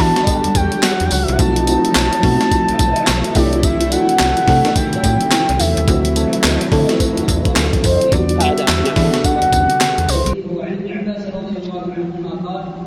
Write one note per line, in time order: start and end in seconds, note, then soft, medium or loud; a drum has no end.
0.00 1.37 D3 medium
0.00 0.14 E3 medium
0.00 1.37 G3 medium
0.00 1.41 G3 medium
0.00 1.41 B3 medium
0.00 1.41 D4 medium
0.00 0.70 F#4 medium
0.00 1.37 F#4 medium
0.00 1.41 A4 medium
0.00 0.58 A5 loud
0.16 snare medium
0.16 closed hi-hat medium
0.27 kick medium
0.27 closed hi-hat medium
0.27 tambourine medium
0.44 0.49 E2 soft
0.44 closed hi-hat medium
0.55 0.70 E2 medium
0.55 0.85 G5 loud
0.55 kick loud
0.55 closed hi-hat medium
0.55 tambourine medium
0.72 closed hi-hat medium
0.83 1.07 F#5 loud
0.83 snare loud
0.83 clap medium
0.83 closed hi-hat medium
0.83 tambourine medium
1.00 1.10 E2 medium
1.00 closed hi-hat medium
1.05 1.13 G5 medium
1.11 1.26 C#2 medium
1.11 1.24 F#5 medium
1.11 open hi-hat medium
1.11 tambourine medium
1.23 1.34 E5 medium
1.28 1.38 C2 loud
1.28 1.39 F#5 medium
1.28 closed hi-hat soft
1.39 1.78 B1 loud
1.39 8.08 C3 medium
1.39 5.84 A3 medium
1.39 1.59 A3 medium
1.39 1.59 C4 medium
1.39 3.33 D#4 medium
1.39 1.59 D#4 medium
1.39 1.59 F#4 medium
1.39 3.37 A5 loud
1.39 kick loud
1.39 closed hi-hat medium
1.39 tambourine medium
1.56 closed hi-hat medium
1.67 2.02 A3 medium
1.67 2.02 C4 medium
1.67 2.03 D#4 medium
1.67 2.03 F#4 medium
1.67 closed hi-hat medium
1.67 tambourine medium
1.85 closed hi-hat soft
1.95 2.10 B1 medium
1.95 snare loud
1.95 clap medium
1.95 closed hi-hat medium
1.95 tambourine loud
2.13 closed hi-hat medium
2.23 2.38 B2 loud
2.23 2.94 A3 medium
2.23 2.94 C4 medium
2.23 2.94 D#4 medium
2.23 2.94 F#4 loud
2.23 kick loud
2.23 open hi-hat medium
2.41 snare medium
2.41 closed hi-hat medium
2.51 kick medium
2.51 closed hi-hat medium
2.51 tambourine medium
2.68 2.73 B1 medium
2.68 closed hi-hat medium
2.79 2.94 B1 medium
2.79 kick loud
2.79 closed hi-hat medium
2.79 tambourine medium
2.96 closed hi-hat medium
3.07 3.23 B1 loud
3.07 snare loud
3.07 clap medium
3.07 closed hi-hat medium
3.07 tambourine loud
3.24 closed hi-hat medium
3.35 3.98 C2 medium
3.35 3.83 A3 medium
3.35 3.83 D4 medium
3.35 5.85 E4 medium
3.35 3.83 E4 medium
3.35 3.84 G4 medium
3.35 3.65 D5 medium
3.35 kick medium
3.35 open hi-hat medium
3.35 tambourine medium
3.53 closed hi-hat soft
3.63 3.93 E5 loud
3.63 kick loud
3.63 closed hi-hat medium
3.63 tambourine medium
3.81 closed hi-hat medium
3.91 4.27 A3 medium
3.91 4.27 D4 medium
3.91 4.27 E4 medium
3.91 4.27 F#4 medium
3.91 4.77 F#5 loud
3.91 closed hi-hat medium
3.91 tambourine medium
4.09 closed hi-hat soft
4.19 4.35 C2 medium
4.19 snare loud
4.19 clap medium
4.19 closed hi-hat medium
4.19 tambourine medium
4.37 closed hi-hat medium
4.48 4.62 C3 loud
4.48 5.18 A3 medium
4.48 5.18 D4 medium
4.48 5.18 E4 medium
4.48 5.19 A4 medium
4.48 kick loud
4.48 snare medium
4.48 open hi-hat medium
4.65 snare medium
4.65 closed hi-hat medium
4.76 5.61 G5 loud
4.76 kick medium
4.76 closed hi-hat medium
4.76 tambourine medium
4.93 4.98 A2 soft
4.93 closed hi-hat medium
5.04 5.18 A2 medium
5.04 kick loud
5.04 closed hi-hat medium
5.04 tambourine medium
5.21 closed hi-hat medium
5.31 snare loud
5.31 clap medium
5.31 closed hi-hat medium
5.31 tambourine loud
5.49 5.58 C2 medium
5.49 closed hi-hat medium
5.59 5.75 E2 medium
5.59 6.44 E5 medium
5.59 open hi-hat medium
5.59 tambourine medium
5.77 5.86 D#2 medium
5.77 closed hi-hat medium
5.88 6.26 D2 loud
5.88 8.10 F#3 medium
5.88 6.07 A3 medium
5.88 6.07 C4 medium
5.88 8.10 E4 medium
5.88 6.08 E4 medium
5.88 6.08 F#4 medium
5.88 kick loud
5.88 closed hi-hat medium
5.88 tambourine medium
6.05 closed hi-hat medium
6.16 6.51 A3 medium
6.16 6.51 C4 medium
6.16 6.51 E4 medium
6.16 6.51 A4 medium
6.16 closed hi-hat medium
6.16 tambourine medium
6.33 closed hi-hat medium
6.44 6.59 D2 loud
6.44 snare loud
6.44 clap medium
6.44 closed hi-hat medium
6.44 tambourine loud
6.61 closed hi-hat medium
6.72 6.87 D3 loud
6.72 7.42 A3 loud
6.72 7.42 C4 medium
6.72 7.43 E4 medium
6.72 7.43 A4 loud
6.72 kick medium
6.72 open hi-hat medium
6.89 snare medium
6.89 closed hi-hat medium
7.00 kick medium
7.00 closed hi-hat medium
7.00 tambourine medium
7.17 7.22 E2 soft
7.17 closed hi-hat medium
7.28 7.43 E2 loud
7.28 kick loud
7.28 closed hi-hat medium
7.28 tambourine medium
7.45 kick loud
7.45 closed hi-hat medium
7.56 7.71 D2 loud
7.56 snare loud
7.56 clap medium
7.56 closed hi-hat medium
7.56 tambourine loud
7.73 kick loud
7.73 closed hi-hat medium
7.84 7.99 F2 medium
7.84 8.14 C5 medium
7.84 kick medium
7.84 open hi-hat medium
7.84 tambourine medium
8.01 closed hi-hat medium
8.12 8.51 E2 loud
8.12 10.33 D3 medium
8.12 10.33 G3 medium
8.12 8.32 G3 medium
8.12 8.32 B3 medium
8.12 8.32 D4 medium
8.12 10.33 F#4 medium
8.12 8.32 F#4 medium
8.12 8.42 D5 loud
8.12 kick loud
8.12 closed hi-hat medium
8.12 tambourine medium
8.29 closed hi-hat medium
8.40 8.75 G3 medium
8.40 8.75 B3 medium
8.40 8.76 D4 medium
8.40 8.76 F#4 medium
8.40 9.26 E5 loud
8.40 closed hi-hat medium
8.40 tambourine medium
8.58 closed hi-hat soft
8.68 8.83 E2 loud
8.68 snare loud
8.68 clap medium
8.68 closed hi-hat medium
8.68 tambourine loud
8.85 closed hi-hat medium
8.96 9.11 E3 medium
8.96 9.67 G3 medium
8.96 9.67 B3 medium
8.96 9.67 D4 medium
8.96 9.05 G#4 medium
8.96 kick medium
8.96 snare medium
8.96 open hi-hat medium
9.04 9.71 A4 medium
9.14 snare medium
9.14 closed hi-hat medium
9.24 10.11 F#5 loud
9.24 kick medium
9.24 closed hi-hat medium
9.24 tambourine medium
9.42 9.46 E2 soft
9.42 closed hi-hat soft
9.53 9.67 E2 medium
9.53 kick medium
9.53 closed hi-hat medium
9.53 tambourine medium
9.70 closed hi-hat medium
9.81 snare loud
9.81 clap medium
9.81 closed hi-hat medium
9.81 tambourine loud
9.98 10.07 E2 medium
9.98 closed hi-hat medium
10.08 10.23 C#2 medium
10.08 10.33 C5 loud
10.08 open hi-hat medium
10.08 tambourine medium
10.26 10.33 C2 medium
10.26 closed hi-hat medium